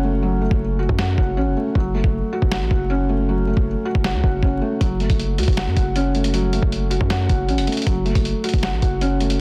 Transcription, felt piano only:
Already playing: F#3 A3 C#4 F#4 F#5
0.04 A3
0.22 F#3
0.41 A3
0.79 F#4
0.99 F#5
1.18 F#4
1.37 C#4
1.57 A3
1.75 F#3
1.94 A3
2.33 F#4
2.52 F#5
2.71 F#4
2.90 C#4
3.09 A3
3.29 F#3
3.47 A3
3.85 F#4
4.04 F#5
4.23 F#4
4.43 C#4
4.61 A3
4.81 F#3
5.00 A3
5.39 F#4
5.57 F#5
5.77 F#4
5.96 C#4
6.15 A3
6.34 F#3
6.53 A3
6.90 F#4
7.10 F#5
7.29 F#4
7.48 C#4
7.68 A3
7.87 F#3
8.05 A3
8.44 F#4
8.63 F#5
8.82 F#4
9.01 C#4
9.20 A3

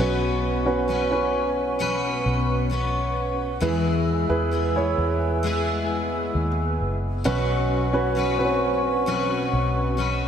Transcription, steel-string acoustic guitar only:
Already playing: B2 F#3
0.00 B3 C#4 B4
0.88 F#3 B3 C#4 B4
1.79 B2 F#3 B3 C#4 B4
2.70 F#3 B3 C#4 B4
3.61 E3 G#3 B3 E4 G#4
4.51 G#3 B3 E4 G#4
5.43 G#3 B3 E4 G#4
7.24 B2 F#3 C#4 F#4 B4
8.15 F#3 C#4 F#4 B4
9.06 B2 F#3 C#4 F#4 B4
9.97 F#3 C#4 F#4 B4

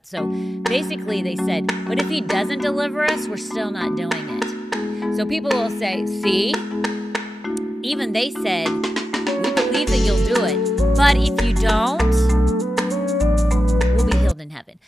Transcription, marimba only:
0.17 F#3 A3 C#4 F#4
0.65 F#3 A3 C#4 F#4
1.08 F#3 A3 C#4 F#4
1.38 F#3 A3 C#4 F#4
1.86 F#3 A3 C#4 F#4
2.29 A3 B3 D4 F#4
2.60 A3 B3 D4 F#4
3.08 A3 B3 D4 F#4
3.51 A3 B3 D4 F#4
3.81 A3 B3 D4 F#4
4.29 A3 B3 D4 F#4
4.72 G#3 B3 E4 G#4
5.02 G#3 B3 E4 G#4
5.50 G#3 B3 E4 G#4
5.93 G#3 B3 E4 G#4
6.23 G#3 B3 E4 G#4
6.71 G#3 B3 E4 G#4
7.44 A3 D4 E4 F#4
7.92 A3 D4 E4 F#4
8.35 A3 D4 E4 F#4
8.65 A3 D4 E4 F#4
9.13 A3 D4 E4 F#4
9.57 A3 D4 E4 F#4
9.87 F#3 A3 C#4 F#4
10.35 F#3 A3 C#4 F#4
10.78 F#3 A3 C#4 F#4
11.08 F#3 A3 C#4 F#4
11.56 F#3 A3 C#4 F#4
11.99 F#3 A3 B3 D4
12.29 F#3 A3 B3 D4
12.77 F#3 A3 B3 D4
13.20 F#3 A3 B3 D4
13.51 F#3 A3 B3 D4
13.98 F#3 A3 B3 D4

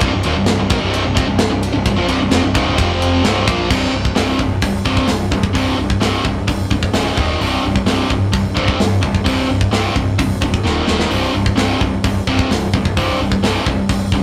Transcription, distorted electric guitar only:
0.01 C2 G2
0.12 C2 G2
0.24 D#2 A#2
0.36 C2 G2
0.48 C2 G2
0.60 C2 G2
0.70 G#2 D#3
0.81 C2 G2 C3
1.04 C2 G2
1.15 F2 C3
1.27 C2 G2
1.39 C2 G2
1.50 C2 G2
1.73 C2 G2
1.86 C2 G2
1.96 A#2 F3
2.07 C2 G2
2.19 C2 G2
2.31 F2 C3
2.43 C2 G2
2.54 C#2 G#2 C#3
2.76 F2 C3 F3
3.24 C2 G2 C3
3.47 A#2 F3 A#3
3.70 C2 G2 C3
3.93 C2 G2
4.15 C2 G2 C3
4.40 C2 G2
4.62 C2 G2
4.85 C2 G2 C3
5.08 C2 G2
5.31 C2 G2
5.54 C2 G2 C3
5.78 C2 G2
6.00 C2 G2 C3
6.24 C2 G2
6.47 C2 G2
6.71 C2 G2
6.94 C#2 G#2 C#3
7.18 D#2 A#2 D#3
7.41 C2 G2 C3
7.64 C2 G2
7.86 C2 G2 C3
8.09 C2 G2
8.33 C2 G2
8.55 C2 G2 C3
8.79 C2 G2
9.03 C2 G2
9.25 C2 G2 C3
9.49 C2 G2
9.71 C2 G2 C3
9.95 C2 G2
10.18 C2 G2
10.41 C2 G2
10.63 D#2 A#2 D#3
10.86 D#2 A#2 D#3
11.10 C2 G2 C3
11.34 C2 G2
11.57 C2 G2 C3
11.81 C2 G2
12.04 C2 G2
12.27 C2 G2 C3
12.51 C2 G2
12.75 C2 G2
12.97 C2 G2 C3
13.21 C2 G2
13.43 C2 G2 C3
13.67 C2 G2
13.89 C2 G2
14.13 C2 G2

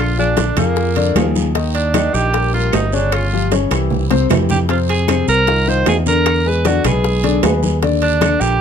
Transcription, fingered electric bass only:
Already playing: A#1
0.57 F2
1.15 D#2
2.14 A#1
2.73 G1
3.71 C2
4.30 F2
5.28 C2
5.87 E2
6.85 B1
7.43 D#2
8.41 A#1

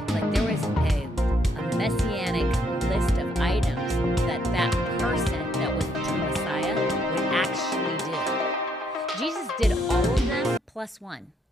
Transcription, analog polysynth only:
1.18 C4 F4 A#4 C5
1.58 C4 F4 A#4 C5
1.99 C4 F4 A#4 C5
2.40 C4 F4 A#4 C5
2.81 C4 F4 A#4 C5
3.36 C4 F4 A#4 C5
3.77 C4 F4 A#4 C5
4.18 C4 F4 A#4 C5
4.59 C4 F4 A#4 C5
4.99 C4 D#4 G4 C5
5.54 C4 D#4 G4 C5
5.95 C4 D#4 G4 C5
6.36 C4 D#4 G4 C5
6.77 C4 D#4 G4 C5
7.17 C4 D#4 G4 C5
7.72 C4 D#4 G4 C5
8.13 C4 D#4 G4 C5
9.90 C4 F4 A#4 C5
10.31 C4 F4 A#4 C5

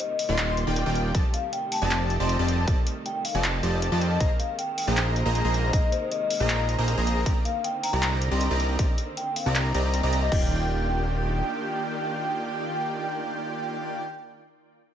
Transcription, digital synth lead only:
0.29 C6
0.67 G5
0.86 G5
1.15 A5
1.82 A5
2.20 A5
2.39 A5
2.68 A5
3.35 A5
3.63 A5
3.92 A5
4.20 A#5
4.87 A#5
5.26 A#5
5.45 A#5
5.73 A#5
6.40 A#5
6.79 A#5
6.98 A#5
7.26 A#5
7.93 A#5
8.32 A#5
8.51 A#5
8.79 A#5
9.46 A#5
9.75 A#5
10.03 A#5
10.32 G5

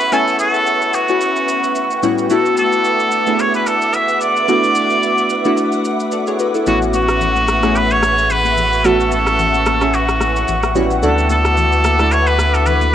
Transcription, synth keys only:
Already playing: A3 B3 C#4 E4 G#4
0.12 A3 B3 C#4 E4 G#5
1.09 A3 B3 C#4 E4 F#4
2.03 A2 G3 B3 C#4 E4 F#4
2.30 A3 B3 D4 E4 F#4
3.27 A3 B3 D4 E4 G#4
4.48 A3 B3 D4 E4 F#4
5.45 A3 B3 D4 E4 F#4
6.12 A4 D5
6.28 G#4 C#5
6.40 F#4 B4
6.55 E4 A4
6.66 A3 B3 C#4 E4 F#4
7.63 A3 B3 C#4 E4 G#4
8.84 A3 B3 C#4 E4 F#4
9.81 A3 B3 C#4 E4 G#4
10.75 G3 B3 C#4 E4 F#4
11.02 A3 B3 D4 E4 F#4
11.99 A3 B3 D4 E4 A4

